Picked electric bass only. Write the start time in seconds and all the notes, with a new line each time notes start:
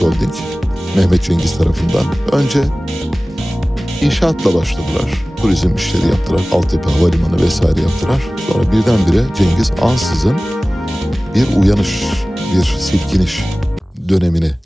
0.02 F2
0.63 F2
1.02 F2
1.38 F1
2.02 F2
2.63 D#2
3.02 D#2
3.38 A#1
4.01 D#2
4.63 C#2
5.02 C#2
5.38 G#1
6.02 C#2
6.27 G#1
6.63 F2
7.02 F2
7.38 F1
8.01 F2
8.63 F2
9.01 F2
9.38 F1
10.01 F2
10.63 D#2
11.01 D#2
11.38 A#1
12.02 D#2
12.63 C#2
13.01 C#2
13.38 G#1